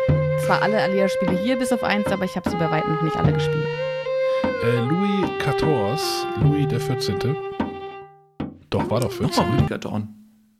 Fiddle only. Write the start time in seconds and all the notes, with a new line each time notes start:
0.02 C5
0.09 C5
0.15 C5
0.22 C5
0.30 C5
0.37 C5
0.45 C5
0.52 C5
0.60 C5
0.67 C5
0.75 C5
0.82 C5
0.89 C5
0.97 C5
1.06 C5
1.13 C5
1.21 C5
1.30 C5
1.37 C5
1.45 C5
1.53 C5
1.60 C5
1.68 C5
1.78 C5
1.84 C5
1.91 C5
1.98 C5
2.06 C5
2.14 C5
2.22 C5
2.47 G#4
3.06 G#4
3.26 A#4
3.32 G#4
3.39 A#4
4.05 C5
4.77 G4
4.84 G#4
5.23 G4
5.83 G4
6.43 G4
6.50 G4
6.59 G4
6.67 G4
6.73 G4
6.80 G4
6.87 G4
6.96 G4
7.02 G4
7.11 G4
7.18 G4
7.27 G4
7.33 G4
7.41 G4
7.51 G4
7.59 G4
7.65 G4
7.72 G4
7.80 G4
7.88 G4
9.30 F4
9.60 G4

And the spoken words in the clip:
zwar alle Alea-Spiele hier bis auf eins, aber ich habe sie bei weitem noch nicht alle gespielt. Äh, Louis XIV, Louis der 14. Doch, war doch 14. Nochmal? Rüdiger Dorn.